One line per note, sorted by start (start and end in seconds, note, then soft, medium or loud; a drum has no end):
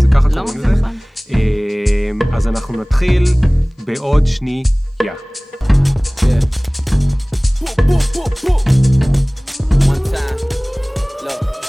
0.12 0.27 E1 medium
0.12 kick loud
0.47 shaker soft
0.64 0.79 E1 medium
0.64 kick medium
1.17 shaker medium
1.34 1.49 E1 medium
1.86 kick loud
1.86 shaker soft
2.21 2.36 E1 medium
2.21 cross-stick medium
2.39 kick loud
2.56 shaker soft
2.91 kick loud
3.08 3.39 B1 medium
3.26 shaker soft
3.43 3.58 E1 medium
3.96 shaker soft
4.13 4.28 E1 medium
4.13 kick loud
4.65 kick loud
4.65 shaker soft
5.00 cross-stick medium
5.35 shaker soft
5.70 5.85 F#1 loud
5.70 kick loud
6.05 shaker soft
6.22 6.37 F#1 medium
6.22 kick medium
6.74 shaker medium
6.92 7.07 F#1 medium
7.44 kick loud
7.44 shaker soft
7.78 7.94 F#1 loud
7.78 cross-stick medium
7.96 kick loud
8.14 shaker medium
8.49 kick loud
8.66 8.97 C2 medium
8.84 shaker medium
9.01 9.16 F#1 medium
9.54 shaker medium
9.71 9.86 F#1 medium
9.71 kick loud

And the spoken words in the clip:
זה ככה לא קוראים מגזים לזה. בכלל. אה, אז אנחנו נתחיל בעוד שנייה. Yeah. Boop, boop, boop, boop. One time.